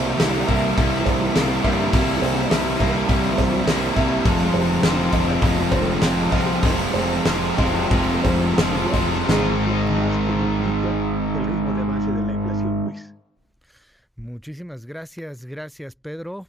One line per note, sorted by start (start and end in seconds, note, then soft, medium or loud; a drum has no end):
0.00 0.12 C2 loud
0.00 0.17 C3 loud
0.00 0.18 G3 loud
0.00 0.19 A#3 loud
0.00 0.19 E4 loud
0.00 0.48 C5 medium
0.18 0.42 C2 medium
0.18 0.47 C3 medium
0.18 0.48 G3 medium
0.18 0.48 A#3 medium
0.18 0.49 E4 medium
0.18 snare loud
0.18 open hi-hat loud
0.47 0.71 C2 medium
0.47 0.75 C3 medium
0.47 0.76 G3 loud
0.47 0.76 A#3 loud
0.47 0.77 E4 loud
0.47 1.06 E5 medium
0.47 kick medium
0.47 open hi-hat medium
0.76 1.00 C2 loud
0.76 1.34 C3 medium
0.76 1.34 G3 loud
0.76 1.35 A#3 medium
0.76 1.35 E4 loud
0.76 kick loud
0.76 open hi-hat loud
1.05 1.29 C2 medium
1.05 1.63 C3 medium
1.05 1.64 C5 medium
1.05 kick medium
1.05 open hi-hat medium
1.35 1.58 C2 loud
1.35 1.62 C3 medium
1.35 1.63 G3 medium
1.35 1.63 A#3 loud
1.35 1.63 E4 medium
1.35 snare loud
1.35 open hi-hat medium
1.63 1.87 G2 medium
1.63 1.91 C3 medium
1.63 1.91 G3 loud
1.63 1.92 A#3 loud
1.63 1.93 E4 loud
1.63 1.93 E5 medium
1.63 kick medium
1.63 open hi-hat medium
1.93 2.16 C2 loud
1.93 2.49 C3 loud
1.93 2.50 G3 loud
1.93 2.51 A#3 loud
1.93 2.51 E4 loud
1.93 kick loud
1.93 open hi-hat loud
2.22 2.45 C2 loud
2.22 2.80 C5 medium
2.22 open hi-hat medium
2.50 2.74 C2 medium
2.50 2.78 C3 medium
2.50 2.78 G3 medium
2.50 2.79 A#3 medium
2.50 2.80 E4 loud
2.50 snare loud
2.50 open hi-hat medium
2.79 3.03 C2 medium
2.79 3.07 C3 medium
2.79 3.07 G3 medium
2.79 3.07 A#3 medium
2.79 3.08 E4 loud
2.79 3.38 E5 medium
2.79 kick medium
2.79 open hi-hat medium
3.08 3.32 C2 medium
3.08 3.65 C3 loud
3.08 3.66 G3 loud
3.08 3.66 A#3 loud
3.08 3.66 E4 loud
3.08 kick loud
3.08 open hi-hat medium
3.38 3.61 C2 loud
3.38 3.96 C3 medium
3.38 3.96 C5 medium
3.38 kick medium
3.38 open hi-hat medium
3.66 3.90 C2 loud
3.66 3.94 C3 loud
3.66 3.95 G3 medium
3.66 3.95 A#3 loud
3.66 3.96 E4 loud
3.66 snare loud
3.66 open hi-hat medium
3.95 4.19 C2 medium
3.95 4.23 C3 loud
3.95 4.23 G3 loud
3.95 4.24 A#3 loud
3.95 4.24 E4 loud
3.95 4.25 E5 medium
3.95 kick medium
3.95 open hi-hat medium
4.25 4.48 F1 loud
4.25 4.82 F2 loud
4.25 4.82 C3 loud
4.25 4.83 F3 loud
4.25 4.84 G#3 loud
4.25 4.85 C4 loud
4.25 4.85 F4 loud
4.25 kick loud
4.25 open hi-hat medium
4.54 4.77 F1 loud
4.54 5.12 C5 medium
4.54 open hi-hat medium
4.83 5.06 F1 medium
4.83 5.12 F2 medium
4.83 5.12 C3 medium
4.83 5.13 F3 medium
4.83 5.13 G#3 loud
4.83 5.14 C4 loud
4.83 5.14 F4 loud
4.83 snare loud
4.83 open hi-hat medium
5.12 5.36 F1 loud
5.12 5.41 F2 medium
5.12 5.41 C3 medium
5.12 5.42 F3 loud
5.12 5.43 G#3 loud
5.12 5.43 C4 loud
5.12 5.43 F4 loud
5.12 5.72 D#5 medium
5.12 kick medium
5.12 open hi-hat medium
5.42 5.66 F1 loud
5.42 6.00 F2 loud
5.42 6.00 C3 loud
5.42 6.01 F3 medium
5.42 6.02 G#3 loud
5.42 6.02 C4 medium
5.42 6.02 F4 loud
5.42 kick loud
5.42 open hi-hat loud
5.71 5.95 F1 loud
5.71 6.31 F3 medium
5.71 6.32 C5 medium
5.71 kick medium
5.71 open hi-hat medium
6.01 6.25 F1 loud
6.01 6.30 F2 medium
6.01 6.31 C3 medium
6.01 6.32 F3 loud
6.01 6.33 G#3 loud
6.01 6.34 C4 loud
6.01 6.33 F4 loud
6.01 snare loud
6.01 open hi-hat medium
6.31 6.56 C2 loud
6.31 6.61 F2 medium
6.31 6.61 C3 loud
6.31 6.62 F3 loud
6.31 6.63 G#3 loud
6.31 6.63 C4 loud
6.31 6.63 F4 loud
6.31 6.63 D#5 medium
6.31 kick medium
6.31 open hi-hat medium
6.62 6.87 F1 loud
6.62 7.24 F2 loud
6.62 7.24 C3 loud
6.62 7.25 F3 loud
6.62 7.25 G#3 loud
6.62 7.26 C4 loud
6.62 7.26 F4 loud
6.62 kick loud
6.62 open hi-hat loud
6.94 7.19 F1 loud
6.94 7.58 C5 medium
6.94 open hi-hat medium
7.25 7.51 F1 medium
7.25 7.56 F2 medium
7.25 7.57 C3 medium
7.25 7.57 F3 medium
7.25 7.57 G#3 loud
7.25 7.58 C4 loud
7.25 7.58 F4 medium
7.25 snare loud
7.25 open hi-hat medium
7.58 7.84 F1 medium
7.58 7.89 F2 medium
7.58 7.90 C3 medium
7.58 7.91 F3 medium
7.58 7.91 G#3 loud
7.58 7.91 C4 loud
7.58 7.92 F4 medium
7.58 8.24 D#5 medium
7.58 kick medium
7.58 open hi-hat medium
7.90 8.17 F1 loud
7.90 8.57 F2 medium
7.90 8.58 C3 medium
7.90 8.58 F3 medium
7.90 8.59 G#3 loud
7.90 8.59 C4 medium
7.90 8.60 F4 loud
7.90 kick loud
7.90 open hi-hat loud
8.23 8.51 F1 loud
8.23 8.92 F3 medium
8.23 8.93 C5 medium
8.23 kick medium
8.23 open hi-hat medium
8.57 8.85 F1 medium
8.57 8.92 F2 medium
8.57 8.92 C3 medium
8.57 8.93 F3 loud
8.57 8.93 G#3 loud
8.57 8.94 C4 medium
8.57 8.94 F4 medium
8.57 snare loud
8.57 open hi-hat medium
8.92 9.21 F1 medium
8.92 9.27 F2 medium
8.92 9.27 C3 medium
8.92 9.27 F3 medium
8.92 9.28 G#3 loud
8.92 9.28 C4 loud
8.92 9.28 F4 loud
8.92 9.29 D#5 medium
8.92 kick medium
8.92 open hi-hat medium
9.27 12.80 G#1 medium
9.27 12.84 G#2 loud
9.27 12.86 D#3 medium
9.27 12.87 G#3 loud
9.27 12.88 C4 loud
9.27 9.65 G#4 medium
9.27 snare loud
9.32 12.89 D#4 loud
9.32 12.89 G#4 loud